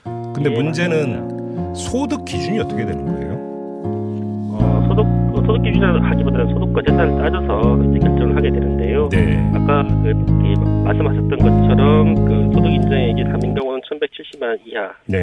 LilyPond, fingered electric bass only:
\new Staff \with { instrumentName = "Fingered electric bass" } { \clef bass \time 6/8 \key des \major \tempo 4. = 53 r2. | r2. | bes,,4 bes,,8 bes,,4. | des,4 des,8 des,4. |
aes,,4 aes,,8 aes,,4. | aes,,4 aes,,8 aes,,4. | }